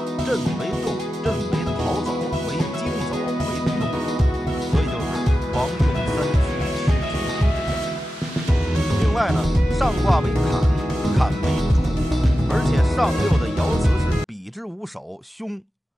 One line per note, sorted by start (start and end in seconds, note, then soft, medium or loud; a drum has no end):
0.00 0.68 E3 medium
0.00 0.69 G#3 medium
0.00 0.69 B3 medium
0.00 7.95 B3 medium
0.00 0.41 D#4 medium
0.00 0.69 F#4 medium
0.00 7.95 B4 medium
0.00 riser medium
0.07 closed hi-hat medium
0.07 tambourine soft
0.18 0.29 E5 medium
0.18 open hi-hat loud
0.18 high conga medium
0.34 tambourine medium
0.45 0.99 F#4 medium
0.45 0.52 G#4 medium
0.45 snare loud
0.45 closed hi-hat medium
0.45 tambourine soft
0.59 0.69 E5 medium
0.59 closed hi-hat soft
0.59 tambourine soft
0.71 1.76 E3 medium
0.71 1.76 G#3 medium
0.71 1.76 B3 medium
0.71 1.77 F#4 medium
0.71 open hi-hat loud
0.71 high conga medium
0.86 0.92 G#4 medium
0.86 closed hi-hat medium
0.86 tambourine medium
0.86 muted conga soft
0.98 1.51 G#4 medium
0.98 1.06 G#4 medium
0.98 closed hi-hat medium
0.98 tambourine medium
1.13 closed hi-hat medium
1.13 tambourine soft
1.25 1.32 E5 medium
1.25 open hi-hat loud
1.25 high conga medium
1.25 low conga medium
1.39 closed hi-hat medium
1.39 tambourine medium
1.52 1.63 B3 medium
1.52 2.02 G#4 medium
1.52 snare loud
1.52 closed hi-hat medium
1.52 tambourine soft
1.66 1.76 E5 medium
1.66 closed hi-hat soft
1.66 tambourine soft
1.66 high conga medium
1.66 low conga medium
1.79 2.03 E3 medium
1.79 2.03 G#3 medium
1.79 2.03 B3 medium
1.79 2.03 D#4 medium
1.79 2.03 F#4 loud
1.79 open hi-hat loud
1.79 low conga medium
1.93 1.99 G#4 medium
1.93 closed hi-hat medium
1.93 tambourine medium
1.93 muted conga medium
2.05 2.83 E3 medium
2.05 2.83 G#3 medium
2.05 2.83 B3 medium
2.05 2.16 E4 medium
2.05 2.84 F#4 medium
2.05 2.59 B4 medium
2.05 closed hi-hat medium
2.05 tambourine medium
2.21 snare soft
2.21 closed hi-hat soft
2.21 tambourine soft
2.32 2.43 E5 medium
2.32 open hi-hat loud
2.32 high conga medium
2.48 closed hi-hat medium
2.48 tambourine medium
2.59 2.66 G#4 loud
2.59 3.13 C#5 loud
2.59 snare loud
2.59 closed hi-hat medium
2.59 tambourine medium
2.74 2.83 E5 medium
2.74 closed hi-hat medium
2.74 tambourine soft
2.85 3.89 E3 medium
2.85 3.90 G#3 medium
2.85 3.90 B3 medium
2.85 3.91 F#4 medium
2.85 open hi-hat loud
2.85 high conga medium
3.00 3.06 G#4 medium
3.00 closed hi-hat medium
3.00 tambourine medium
3.00 muted conga soft
3.13 3.20 G#4 loud
3.13 3.66 D#5 loud
3.13 closed hi-hat medium
3.13 tambourine medium
3.13 muted conga medium
3.28 closed hi-hat medium
3.28 tambourine soft
3.39 3.47 E5 medium
3.39 open hi-hat loud
3.39 high conga medium
3.55 closed hi-hat medium
3.55 tambourine medium
3.55 muted conga soft
3.66 3.77 B3 medium
3.66 4.16 D#5 loud
3.66 snare loud
3.66 closed hi-hat medium
3.66 tambourine medium
3.80 3.90 E5 loud
3.80 closed hi-hat medium
3.80 tambourine soft
3.80 high conga medium
3.80 low conga medium
3.92 4.17 E3 medium
3.92 4.17 G#3 medium
3.92 4.17 B3 medium
3.92 4.17 D#4 medium
3.92 4.17 F#4 loud
3.92 open hi-hat loud
3.92 muted conga medium
4.07 4.14 G#4 medium
4.07 closed hi-hat soft
4.07 tambourine medium
4.19 4.97 E3 medium
4.19 4.97 G#3 medium
4.19 4.97 B3 medium
4.19 4.31 E4 medium
4.19 4.70 F#4 loud
4.19 4.98 F#4 medium
4.19 kick loud
4.19 closed hi-hat medium
4.19 tambourine medium
4.34 closed hi-hat medium
4.34 tambourine soft
4.46 4.57 E5 medium
4.46 open hi-hat loud
4.46 high conga medium
4.62 tambourine medium
4.73 4.80 G#4 loud
4.73 5.27 G#4 loud
4.73 kick loud
4.73 snare loud
4.73 tambourine soft
4.87 4.97 E5 loud
4.87 closed hi-hat medium
4.87 tambourine soft
4.99 6.04 E3 medium
4.99 6.04 G#3 medium
4.99 6.04 B3 medium
4.99 6.05 F#4 medium
4.99 open hi-hat loud
4.99 high conga medium
5.14 5.21 G#4 medium
5.14 closed hi-hat medium
5.14 tambourine medium
5.14 muted conga soft
5.26 5.34 G#4 loud
5.26 5.79 B4 loud
5.26 kick loud
5.26 closed hi-hat medium
5.26 tambourine medium
5.41 closed hi-hat medium
5.41 tambourine soft
5.53 5.61 E5 medium
5.53 open hi-hat loud
5.53 high conga loud
5.53 low conga medium
5.68 closed hi-hat medium
5.68 tambourine medium
5.79 5.91 B3 medium
5.79 6.30 B4 loud
5.79 kick loud
5.79 snare loud
5.79 closed hi-hat medium
5.79 tambourine medium
5.95 6.04 E5 loud
5.95 closed hi-hat medium
5.95 tambourine soft
5.95 high conga medium
5.95 low conga medium
6.07 6.31 E3 medium
6.07 6.31 G#3 medium
6.07 6.31 B3 medium
6.07 6.31 D#4 medium
6.07 6.31 F#4 loud
6.07 open hi-hat loud
6.07 low conga medium
6.21 6.28 G#4 medium
6.21 closed hi-hat medium
6.21 tambourine medium
6.21 muted conga soft
6.34 7.11 E3 medium
6.34 7.12 B3 medium
6.34 6.45 E4 medium
6.34 7.12 F#4 medium
6.34 6.88 C#5 loud
6.34 kick loud
6.34 closed hi-hat medium
6.34 tambourine medium
6.48 snare soft
6.48 closed hi-hat medium
6.48 tambourine soft
6.60 6.72 E5 medium
6.60 open hi-hat loud
6.60 high conga medium
6.75 closed hi-hat medium
6.75 tambourine medium
6.88 6.95 G#4 loud
6.88 7.42 D#5 loud
6.88 kick loud
6.88 snare loud
6.88 closed hi-hat medium
6.88 tambourine medium
7.02 7.12 E5 loud
7.02 closed hi-hat medium
7.02 tambourine soft
7.13 7.94 E3 medium
7.13 7.94 G#3 medium
7.13 7.95 B3 medium
7.13 7.95 F#4 medium
7.13 open hi-hat loud
7.13 high conga medium
7.28 7.35 G#4 medium
7.28 closed hi-hat medium
7.28 tambourine medium
7.28 muted conga soft
7.41 7.49 G#4 loud
7.41 7.95 E5 loud
7.41 kick loud
7.41 closed hi-hat medium
7.41 tambourine medium
7.41 muted conga soft
7.56 closed hi-hat medium
7.56 tambourine soft
7.68 7.75 E5 medium
7.68 open hi-hat loud
7.68 high conga medium
7.82 closed hi-hat medium
7.82 tambourine medium
7.82 muted conga soft
8.22 snare medium
8.36 snare medium
8.47 8.83 E2 loud
8.47 8.54 D#3 loud
8.47 9.25 E3 medium
8.47 14.24 E3 medium
8.47 9.26 G#3 medium
8.47 9.26 B3 medium
8.47 9.26 D#4 medium
8.47 9.27 F#4 medium
8.47 8.73 B4 loud
8.47 14.24 E6 medium
8.47 kick loud
8.47 closed hi-hat medium
8.47 crash loud
8.47 ride medium
8.47 tambourine medium
8.47 muted conga medium
8.63 8.74 G#3 medium
8.63 closed hi-hat soft
8.63 tambourine soft
8.75 8.81 D#3 medium
8.75 9.29 C#5 loud
8.75 open hi-hat loud
8.75 ride medium
8.90 8.98 G#2 medium
8.90 8.97 B3 loud
8.90 tambourine medium
8.90 high conga medium
9.01 9.11 D#3 medium
9.01 kick loud
9.01 snare loud
9.01 closed hi-hat loud
9.01 ride medium
9.01 tambourine medium
9.01 muted conga medium
9.17 9.28 D#4 medium
9.17 closed hi-hat medium
9.17 tambourine soft
9.28 9.39 E2 medium
9.28 9.38 D#3 loud
9.28 10.33 E3 medium
9.28 10.33 G#3 medium
9.28 10.33 B3 medium
9.28 10.33 D#4 medium
9.28 10.34 F#4 medium
9.28 open hi-hat loud
9.28 ride medium
9.28 high conga medium
9.43 9.90 E1 medium
9.43 9.54 G#3 loud
9.43 closed hi-hat medium
9.43 tambourine medium
9.43 muted conga medium
9.55 9.64 D#3 medium
9.55 9.81 B4 loud
9.55 kick loud
9.55 closed hi-hat medium
9.55 ride medium
9.55 tambourine medium
9.70 9.78 B3 medium
9.70 closed hi-hat soft
9.70 tambourine soft
9.70 high conga loud
9.82 9.88 D#3 medium
9.82 10.59 G#4 loud
9.82 open hi-hat loud
9.82 ride medium
9.82 low conga medium
9.97 10.57 B1 medium
9.97 10.08 D#4 medium
9.97 closed hi-hat medium
9.97 tambourine medium
9.97 muted conga medium
10.09 10.18 D#3 loud
10.09 kick loud
10.09 snare loud
10.09 closed hi-hat medium
10.09 ride medium
10.09 high conga medium
10.24 10.28 G#3 medium
10.24 closed hi-hat medium
10.24 tambourine soft
10.24 low conga medium
10.35 10.45 D#3 loud
10.35 10.59 E3 loud
10.35 10.60 G#3 medium
10.35 10.60 B3 medium
10.35 10.60 D#4 medium
10.35 10.60 F#4 loud
10.35 open hi-hat loud
10.35 ride loud
10.35 muted conga medium
10.35 low conga medium
10.50 10.61 B3 loud
10.50 closed hi-hat medium
10.50 tambourine medium
10.50 high conga medium
10.61 10.68 D#3 loud
10.61 11.39 E3 medium
10.61 11.40 G#3 medium
10.61 11.40 B3 medium
10.61 11.40 D#4 medium
10.61 11.40 F#4 medium
10.61 11.13 G#4 loud
10.61 kick loud
10.61 closed hi-hat medium
10.61 ride medium
10.77 10.88 G#3 medium
10.77 snare soft
10.77 closed hi-hat medium
10.77 tambourine soft
10.89 10.95 D#3 medium
10.89 open hi-hat loud
10.89 ride medium
10.89 muted conga medium
11.04 11.13 G#2 medium
11.04 11.11 B3 loud
11.04 tambourine medium
11.04 high conga medium
11.16 11.25 D#3 medium
11.16 11.67 B4 medium
11.16 kick loud
11.16 snare loud
11.16 closed hi-hat medium
11.16 ride medium
11.16 tambourine medium
11.30 11.42 D#4 medium
11.30 closed hi-hat medium
11.30 tambourine soft
11.30 muted conga medium
11.43 11.53 E2 medium
11.43 11.52 D#3 loud
11.43 12.47 E3 medium
11.43 12.47 G#3 medium
11.43 12.47 B3 medium
11.43 12.48 D#4 medium
11.43 12.48 F#4 medium
11.43 open hi-hat loud
11.43 ride medium
11.58 12.04 E1 medium
11.58 11.69 G#3 loud
11.58 closed hi-hat medium
11.58 tambourine medium
11.70 11.79 D#3 medium
11.70 kick loud
11.70 closed hi-hat medium
11.70 ride medium
11.84 11.92 B3 medium
11.84 closed hi-hat medium
11.84 tambourine soft
11.84 muted conga medium
11.84 high conga loud
11.97 12.02 D#3 medium
11.97 open hi-hat loud
11.97 ride medium
12.11 12.58 B1 loud
12.11 12.22 D#4 medium
12.11 closed hi-hat medium
12.11 tambourine medium
12.23 12.32 D#3 loud
12.23 kick loud
12.23 snare loud
12.23 closed hi-hat medium
12.23 ride medium
12.23 tambourine medium
12.23 muted conga medium
12.23 high conga medium
12.38 12.43 G#3 medium
12.38 closed hi-hat medium
12.38 tambourine soft
12.38 low conga medium
12.50 12.59 D#3 loud
12.50 12.74 E3 loud
12.50 12.74 G#3 medium
12.50 12.74 B3 medium
12.50 12.74 D#4 medium
12.50 12.74 F#4 loud
12.50 open hi-hat loud
12.50 ride medium
12.65 12.74 B1 medium
12.65 12.76 B3 loud
12.65 closed hi-hat medium
12.65 tambourine medium
12.65 high conga medium
12.76 13.11 E2 loud
12.76 12.83 D#3 loud
12.76 13.54 E3 medium
12.76 13.55 G#3 medium
12.76 13.55 B3 medium
12.76 13.55 D#4 medium
12.76 13.55 F#4 medium
12.76 13.02 B4 loud
12.76 kick loud
12.76 closed hi-hat medium
12.76 ride medium
12.76 tambourine soft
12.76 muted conga medium
12.92 13.03 G#3 medium
12.92 closed hi-hat medium
12.92 tambourine soft
13.04 13.09 D#3 medium
13.04 13.54 C#5 loud
13.04 open hi-hat loud
13.04 ride medium
13.18 13.27 G#2 medium
13.18 13.26 B3 loud
13.18 tambourine medium
13.18 muted conga soft
13.18 high conga loud
13.30 13.39 D#3 medium
13.30 kick loud
13.30 snare loud
13.30 closed hi-hat medium
13.30 ride medium
13.30 tambourine medium
13.45 13.57 D#4 medium
13.45 closed hi-hat medium
13.45 tambourine soft
13.56 13.68 E2 medium
13.56 13.66 D#3 loud
13.56 14.24 E3 medium
13.56 14.24 G#3 medium
13.56 14.24 B3 medium
13.56 14.24 D#4 medium
13.56 14.24 F#4 medium
13.56 open hi-hat loud
13.56 ride medium
13.56 high conga medium
13.72 14.18 E1 medium
13.72 13.83 G#3 loud
13.72 closed hi-hat medium
13.72 tambourine medium
13.72 muted conga medium
13.84 13.93 D#3 medium
13.84 14.09 B4 loud
13.84 kick loud
13.84 closed hi-hat loud
13.84 ride medium
13.84 tambourine medium
13.99 14.06 B3 medium
13.99 closed hi-hat medium
13.99 tambourine soft
13.99 high conga medium
14.11 14.16 D#3 medium
14.11 14.24 G#4 loud
14.11 open hi-hat loud
14.11 ride medium
14.11 muted conga medium
14.11 low conga medium